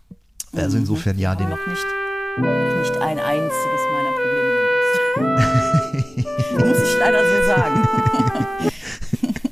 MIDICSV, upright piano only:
0, 0, Header, 1, 2, 480
1, 0, Start_track
1, 0, Key_signature, 0, "major"
1, 0, Tempo, 1034483
1, 1116, Time_signature, 4, 2, 24, 8
1, 4033, End_track
2, 0, Start_track
2, 0, Title_t, "Upright piano"
2, 0, Program_c, 0, 0
2, 1099, Note_on_c, 0, 36, 40
2, 1105, Note_on_c, 0, 48, 39
2, 1117, Note_on_c, 0, 52, 38
2, 1127, Note_on_c, 0, 57, 41
2, 1136, Note_on_c, 0, 62, 39
2, 1146, Note_on_c, 0, 74, 50
2, 1211, Control_c, 0, 64, 127
2, 2386, Note_off_c, 0, 48, 0
2, 2393, Note_on_c, 0, 48, 35
2, 2394, Note_on_c, 0, 50, 34
2, 2398, Note_on_c, 0, 55, 34
2, 2405, Note_on_c, 0, 60, 34
2, 2405, Note_on_c, 0, 69, 39
2, 3017, Note_on_c, 0, 47, 43
2, 3031, Note_on_c, 0, 53, 45
2, 3033, Note_off_c, 0, 36, 0
2, 3034, Note_off_c, 0, 57, 0
2, 3038, Note_off_c, 0, 48, 0
2, 3039, Note_off_c, 0, 50, 0
2, 3041, Note_off_c, 0, 55, 0
2, 3041, Note_on_c, 0, 57, 42
2, 3042, Note_off_c, 0, 52, 0
2, 3044, Note_off_c, 0, 60, 0
2, 3045, Note_off_c, 0, 69, 0
2, 3046, Note_off_c, 0, 62, 0
2, 3048, Control_c, 0, 64, 0
2, 3053, Note_on_c, 0, 62, 45
2, 3057, Note_off_c, 0, 74, 0
2, 3070, Note_on_c, 0, 71, 53
2, 3127, Control_c, 0, 64, 127
2, 3983, Note_off_c, 0, 47, 0
2, 3987, Note_on_c, 0, 40, 44
2, 3990, Note_off_c, 0, 53, 0
2, 3993, Note_on_c, 0, 52, 43
2, 3995, Note_off_c, 0, 57, 0
2, 3998, Note_off_c, 0, 62, 0
2, 3999, Note_on_c, 0, 60, 36
2, 4000, Control_c, 0, 64, 0
2, 4005, Note_on_c, 0, 62, 39
2, 4009, Note_off_c, 0, 71, 0
2, 4010, Note_on_c, 0, 68, 52
2, 4033, Note_off_c, 0, 40, 0
2, 4033, Note_off_c, 0, 52, 0
2, 4033, Note_off_c, 0, 60, 0
2, 4033, Note_off_c, 0, 62, 0
2, 4033, Note_off_c, 0, 68, 0
2, 4033, End_track
0, 0, End_of_file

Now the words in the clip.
Also mhm. insofern ja, den. Noch nicht, noch nicht ein einziges meiner Probleme gelöst. muss ich leider so sagen.